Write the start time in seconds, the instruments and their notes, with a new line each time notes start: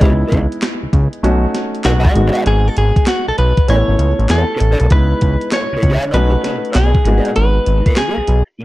0.00 analog synth bass C#2, grand piano G#3 B3 D#4 E4, kick, closed hi-hat
0.32 analog synth bass C#2, kick, closed hi-hat
0.52 closed hi-hat
0.62 snare, clap, closed hi-hat
0.83 analog synth bass C#2
0.93 analog synth bass C#2, kick, closed hi-hat
1.13 closed hi-hat
1.23 analog synth bass B1, grand piano A3 C#4 D#4 F#4, closed hi-hat
1.55 snare, closed hi-hat
1.75 closed hi-hat
1.84 analog synth bass B1, clean electric guitar F#4, snare, clap, closed hi-hat
2.05 kick
2.15 analog synth bass G#1, grand piano G#3 B3 D#4 F#4, closed hi-hat
2.35 closed hi-hat
2.46 analog synth bass G#1, clean electric guitar G#4, closed hi-hat
2.68 clean electric guitar A4
2.77 analog synth bass G#1, clean electric guitar G#4, closed hi-hat
2.96 kick, closed hi-hat
3.06 clean electric guitar F#4, snare, clap, closed hi-hat
3.28 analog synth bass B1, clean electric guitar A4
3.38 analog synth bass B1, clean electric guitar B4, closed hi-hat
3.57 kick, closed hi-hat
3.68 analog synth bass A1, grand piano A3 B3 C#4 E4, clean electric guitar C#5, closed hi-hat
3.88 analog synth bass G#1
3.99 analog synth bass C#2, closed hi-hat
4.19 analog synth bass A1, closed hi-hat
4.29 analog synth bass E2, clean electric guitar A4, snare, clap, closed hi-hat
4.60 analog synth bass A1, closed hi-hat
4.80 analog synth bass B1, closed hi-hat
4.90 analog synth bass C#2, grand piano G#3 B3 D#4 E4, clean electric guitar B4, kick, closed hi-hat
5.21 analog synth bass C#2, kick, closed hi-hat
5.41 closed hi-hat
5.51 clean electric guitar C#5, snare, clap, closed hi-hat
5.73 analog synth bass C#2
5.83 analog synth bass C#2, kick, closed hi-hat
6.03 closed hi-hat
6.14 analog synth bass B1, grand piano A3 C#4 D#4 F#4, clean electric guitar B4, closed hi-hat
6.44 snare, closed hi-hat
6.65 closed hi-hat
6.74 analog synth bass B1, clean electric guitar G#4, snare, clap, closed hi-hat
6.95 kick
7.05 analog synth bass G#1, grand piano G#3 B3 D#4 F#4, closed hi-hat
7.25 closed hi-hat
7.36 analog synth bass G#1, clean electric guitar B4, closed hi-hat
7.66 analog synth bass G#1, closed hi-hat
7.86 kick, closed hi-hat
7.96 clean electric guitar G#4, snare, clap, closed hi-hat
8.17 analog synth bass B1
8.28 analog synth bass B1, closed hi-hat